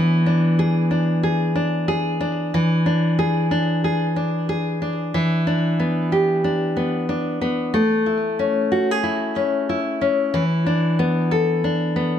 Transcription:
0.00 2.54 E3 medium
0.00 3.12 B3 medium
0.00 0.26 D4 medium
0.00 0.29 G#4 medium
0.26 0.90 D4 medium
0.59 1.22 G#4 medium
0.91 1.55 D4 soft
1.23 1.87 G#4 medium
1.56 2.20 D4 medium
1.88 3.18 G#4 medium
2.21 2.86 D4 medium
2.54 5.14 E3 medium
2.86 3.51 D4 medium
3.19 3.83 G#4 medium
3.51 4.16 D4 medium
3.84 4.48 G#4 medium
4.16 4.81 D4 medium
4.49 5.22 G#4 medium
4.82 5.47 D4 medium
5.14 7.73 E3 medium
5.47 6.43 D4 medium
5.79 6.75 B3 medium
6.12 7.82 G4 medium
6.44 7.08 D4 medium
6.77 7.40 B3 medium
7.09 7.82 D4 medium
7.41 7.82 B3 medium
7.74 10.33 A3 medium
8.06 9.03 E4 medium
8.39 9.35 C#4 medium
8.72 8.91 F#4 medium
8.91 10.42 G#4 soft
9.03 9.69 E4 medium
9.36 10.00 C#4 soft
9.69 10.66 E4 medium
10.01 10.42 C#4 medium
10.34 12.18 E3 medium
10.66 11.64 D4 medium
10.99 11.96 B3 medium
11.31 12.18 A4 medium
11.64 12.18 D4 medium
11.96 12.18 B3 medium

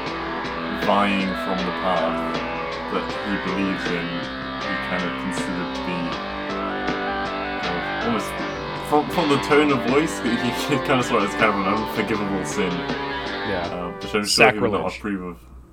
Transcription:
0.00 1.60 G2 medium
0.00 2.21 D3 medium
0.00 0.36 G3 medium
0.00 0.17 A4 medium
0.06 1.55 E2 loud
0.06 0.35 E2 medium
0.06 1.56 B2 medium
0.06 0.57 E3 medium
0.06 1.57 E3 medium
0.06 0.58 G3 soft
0.06 0.58 B3 medium
0.06 kick loud
0.06 closed hi-hat medium
0.06 maracas medium
0.36 0.98 G3 medium
0.44 0.73 E2 medium
0.44 kick medium
0.44 closed hi-hat medium
0.44 maracas medium
0.82 1.06 B4 medium
0.82 snare loud
0.82 closed hi-hat loud
0.82 maracas medium
0.98 2.84 G3 medium
1.10 1.35 C#5 loud
1.20 kick medium
1.20 closed hi-hat medium
1.20 maracas medium
1.34 1.59 E5 loud
1.40 maracas soft
1.57 3.07 E2 medium
1.57 2.73 E2 medium
1.57 4.07 G2 medium
1.57 3.08 B2 medium
1.57 3.08 E3 medium
1.57 1.85 D5 medium
1.57 closed hi-hat medium
1.57 maracas medium
1.85 2.10 C#5 medium
1.96 2.30 E3 medium
1.96 2.30 G3 soft
1.96 2.31 B3 medium
1.96 closed hi-hat medium
1.96 maracas medium
2.10 2.35 E5 medium
2.16 maracas soft
2.21 4.69 D3 medium
2.33 2.60 D5 medium
2.33 snare loud
2.33 closed hi-hat medium
2.33 maracas medium
2.54 snare soft
2.61 2.86 C#5 medium
2.72 closed hi-hat medium
2.72 maracas medium
2.84 3.46 G3 medium
2.84 3.20 B4 medium
2.92 maracas soft
3.09 3.38 C2 loud
3.09 4.59 C3 loud
3.09 4.62 G3 medium
3.09 3.62 G3 medium
3.09 4.60 C4 medium
3.09 kick loud
3.09 closed hi-hat loud
3.09 maracas medium
3.13 3.62 C4 medium
3.46 3.75 C2 loud
3.46 5.30 G3 medium
3.46 closed hi-hat medium
3.46 maracas medium
3.85 snare loud
3.85 closed hi-hat loud
3.85 maracas medium
4.07 6.54 G2 medium
4.23 kick medium
4.23 closed hi-hat medium
4.23 maracas medium
4.42 kick medium
4.42 maracas soft
4.60 5.75 C2 loud
4.60 6.09 C3 medium
4.60 6.14 G3 medium
4.60 6.11 C4 medium
4.60 closed hi-hat medium
4.60 maracas medium
4.70 7.16 D3 medium
4.99 closed hi-hat medium
4.99 maracas medium
5.19 maracas soft
5.30 5.93 G3 medium
5.37 snare loud
5.37 closed hi-hat medium
5.37 maracas medium
5.75 6.13 C#5 medium
5.75 closed hi-hat medium
5.75 maracas medium
5.93 7.77 G3 medium
5.93 maracas soft
6.11 6.41 G1 loud
6.11 7.60 G2 medium
6.11 7.61 D3 loud
6.11 7.62 G3 loud
6.11 6.50 D5 medium
6.11 kick loud
6.11 closed hi-hat medium
6.11 maracas medium
6.48 6.78 G1 loud
6.48 7.58 D3 medium
6.48 7.58 G3 soft
6.48 7.59 B3 medium
6.48 6.69 E5 medium
6.48 kick medium
6.48 closed hi-hat medium
6.48 maracas medium
6.54 13.69 G2 medium
6.69 7.08 F#5 loud
6.69 maracas soft
6.87 snare loud
6.87 closed hi-hat medium
6.87 maracas medium
7.07 7.26 G5 loud
7.16 14.17 D3 medium
7.25 7.44 E5 loud
7.25 kick medium
7.25 closed hi-hat medium
7.25 maracas medium
7.44 7.83 F#5 medium
7.44 maracas soft
7.62 8.76 G1 loud
7.62 9.11 G2 medium
7.62 9.12 D3 medium
7.62 9.12 G3 medium
7.62 closed hi-hat medium
7.62 maracas medium
7.77 8.39 G3 medium
7.82 8.01 G5 loud
8.01 8.20 E5 loud
8.01 closed hi-hat medium
8.18 8.38 D5 medium
8.18 maracas soft
8.38 14.17 G3 medium
8.38 8.43 C#5 medium
8.38 snare medium
8.38 maracas medium
8.48 8.56 C#5 medium
8.55 8.91 B4 medium
8.55 kick medium
8.76 kick medium
8.76 maracas medium
8.95 floor tom medium
8.95 maracas soft
9.09 14.17 G3 medium
9.09 14.17 G4 medium
9.09 14.17 B4 medium
9.09 14.17 D5 medium
9.13 10.22 G1 medium
9.13 10.25 G2 medium
9.13 kick loud
9.13 crash loud
9.13 maracas medium
9.51 closed hi-hat medium
9.51 maracas medium
9.69 closed hi-hat medium
9.88 snare loud
9.88 closed hi-hat medium
9.88 maracas medium
10.26 10.97 F2 medium
10.26 11.00 F3 loud
10.26 kick loud
10.26 closed hi-hat medium
10.44 closed hi-hat medium
10.44 maracas soft
10.64 closed hi-hat medium
10.64 maracas medium
11.01 12.47 D2 medium
11.01 12.50 D3 loud
11.01 kick medium
11.01 closed hi-hat medium
11.01 maracas medium
11.20 closed hi-hat medium
11.20 maracas soft
11.39 snare loud
11.39 closed hi-hat medium
11.39 maracas medium
11.77 closed hi-hat medium
11.77 maracas medium
11.95 closed hi-hat medium
11.95 maracas soft
12.14 kick loud
12.14 closed hi-hat medium
12.14 maracas medium
12.51 13.22 C#2 medium
12.51 13.25 C#3 loud
12.51 kick loud
12.51 closed hi-hat medium
12.51 maracas medium
12.71 closed hi-hat medium
12.89 snare loud
12.89 closed hi-hat medium
12.89 maracas medium
13.26 13.61 G1 loud
13.26 13.62 G2 loud
13.26 kick loud
13.26 closed hi-hat medium
13.26 maracas loud
13.46 maracas soft
13.64 closed hi-hat medium
13.64 maracas medium
14.01 closed hi-hat medium
14.01 maracas loud

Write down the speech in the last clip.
vying from the path that he believes in, he kind of considered to be kind of almost from from the tone of voice, he, he kind of saw it as kind of an unforgivable sin yeah. uh, which I'm sure he would not approve of.